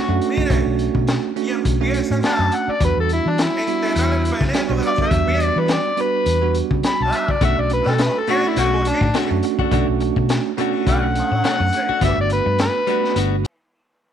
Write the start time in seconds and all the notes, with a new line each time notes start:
Already playing: F#4
0.08 F#2 A3 C#4 D4 F#4
0.22 closed hi-hat
0.37 muted fingered electric bass stroke, kick
0.50 B1 A3 C#4 D4 F#4, kick, closed hi-hat
0.66 B1
0.79 closed hi-hat
0.95 B2, kick
1.07 snare, closed hi-hat
1.36 A3 C#4 D4 F#4, closed hi-hat
1.65 B1, kick, closed hi-hat
1.81 A3 C#4 D4 F#4
1.94 closed hi-hat
2.10 A2
2.23 D5 F#5 A5, snare, closed hi-hat
2.39 F#2
2.52 F#5, closed hi-hat
2.68 D5, muted fingered electric bass stroke
2.80 E2 G3 B3 D4 F#4 B4, kick, closed hi-hat
2.97 E2 A4
3.09 E4, closed hi-hat
3.26 E3 D4
3.38 E4, snare, closed hi-hat
3.67 G3 B3 D4 F#4, closed hi-hat
3.84 snare
3.96 E2, closed hi-hat
4.25 closed hi-hat
4.41 C#3, kick, snare
4.53 G3 B3 D4 F#4, snare, closed hi-hat
4.69 B1 G3 B3 D4 F#4
4.83 D5, closed hi-hat
4.98 E5, muted fingered electric bass stroke, kick
5.11 E2 G3 B3 D4 F#4, kick, closed hi-hat
5.27 E2
5.40 closed hi-hat
5.45 D5
5.56 E3 B4
5.68 snare, closed hi-hat
5.73 D5
5.97 G3 B3 D4 F#4, closed hi-hat
6.01 B4
6.26 E2, closed hi-hat
6.42 G3 B3 D4 F#4
6.55 closed hi-hat
6.71 C#3, kick
6.83 B5, snare, closed hi-hat
7.00 B1 A5
7.12 E5, closed hi-hat
7.28 D5, muted fingered electric bass stroke, kick
7.41 B1 B2 A3 C#4 D4 F#4 E5, kick, closed hi-hat
7.58 B1 D5, muted clean electric guitar stroke
7.70 B4, muted clean electric guitar stroke, closed hi-hat
7.86 B2 A4, muted clean electric guitar stroke, snare
7.98 B4, muted clean electric guitar stroke, snare, closed hi-hat
8.19 A4
8.27 B2 A3 C#4 D4 F#4, closed hi-hat
8.44 A3 D4 E4 F#4
8.56 B1 B2 A3 D4 F#4, closed hi-hat
8.85 D4, muted clean electric guitar stroke, closed hi-hat
9.01 A2, muted clean electric guitar stroke, kick
9.14 B2 A3 C#4 D4 F#4, snare, closed hi-hat
9.30 F#2 A3 C#4 D4 F#4, muted clean electric guitar stroke
9.43 muted clean electric guitar stroke, closed hi-hat
9.59 A3 D4 F#4, muted fingered electric bass stroke, kick
9.71 B1 B2 A3 C#4 D4 F#4, kick, closed hi-hat
9.88 B1, muted clean electric guitar stroke
10.00 muted clean electric guitar stroke, closed hi-hat
10.16 B2, muted clean electric guitar stroke, kick
10.29 muted clean electric guitar stroke, snare, closed hi-hat
10.57 B2 A3 C#4 D4 F#4, closed hi-hat
10.74 A3 D4 F#4
10.87 B1 B2 A3 D4 F#4 F#5, kick, closed hi-hat
11.02 A3 C#4 D4 A4
11.15 muted clean electric guitar stroke, closed hi-hat
11.31 A2, muted clean electric guitar stroke
11.44 B2 A3 D4 F#4, snare, closed hi-hat
11.60 F#2, muted clean electric guitar stroke
11.73 muted clean electric guitar stroke, closed hi-hat
11.89 A3 D4 F#4, muted fingered electric bass stroke
12.01 G1 G3 A3 B3 D4 F#4 E5, kick, closed hi-hat
12.17 G1 D5, muted clean electric guitar stroke
12.30 B4, muted clean electric guitar stroke, closed hi-hat
12.46 G2, muted clean electric guitar stroke
12.59 B4, muted clean electric guitar stroke, snare, closed hi-hat
12.87 G3 A3 B3 D4 F#4, closed hi-hat
13.03 B3 D4 F#4, snare
13.16 G1 G3 B3 D4 F#4, closed hi-hat